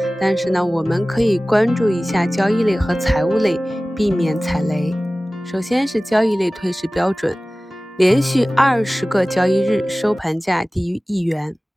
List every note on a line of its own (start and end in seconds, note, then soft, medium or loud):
0.00 1.73 E4 medium
0.00 2.02 C5 medium
0.00 1.68 D5 medium
0.00 0.95 E5 medium
0.43 1.26 G3 medium
0.85 1.72 C3 medium
1.27 1.72 G3 medium
1.67 4.09 F3 medium
1.67 2.49 C4 medium
2.08 4.88 D4 medium
2.08 4.28 A4 medium
2.49 3.30 C4 medium
2.49 3.29 F4 medium
2.90 3.76 A#3 medium
2.90 4.88 C5 medium
3.30 6.31 C4 medium
3.30 5.32 F4 medium
3.70 4.10 A3 medium
4.10 4.97 F3 medium
4.10 4.51 A3 medium
4.51 4.98 A3 medium
4.92 7.31 A#3 medium
5.32 6.92 F4 medium
5.72 6.52 D5 medium
6.12 7.71 A#5 medium
6.52 8.37 D5 medium
6.92 7.70 F4 medium
7.31 8.49 A#3 medium
7.70 8.95 F4 medium
8.09 10.18 C3 medium
8.09 8.88 C4 medium
8.49 10.06 A#3 medium
8.49 8.60 D4 medium
8.89 10.18 C4 medium
8.89 9.67 E4 medium
9.28 10.18 C5 medium
9.68 10.18 E4 medium
10.07 10.18 A#3 medium